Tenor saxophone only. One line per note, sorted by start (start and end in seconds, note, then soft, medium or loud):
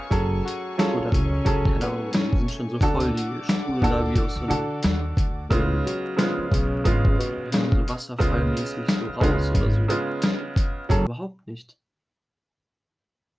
0.45 0.75 F#4 medium
0.78 1.09 F4 medium
1.12 1.75 C#4 medium
1.82 2.11 B3 medium
2.14 2.44 C#4 medium
5.85 6.15 F#3 medium
6.19 6.49 F3 medium
6.50 7.14 C#3 medium
7.18 7.49 B2 medium
7.52 7.83 C#3 medium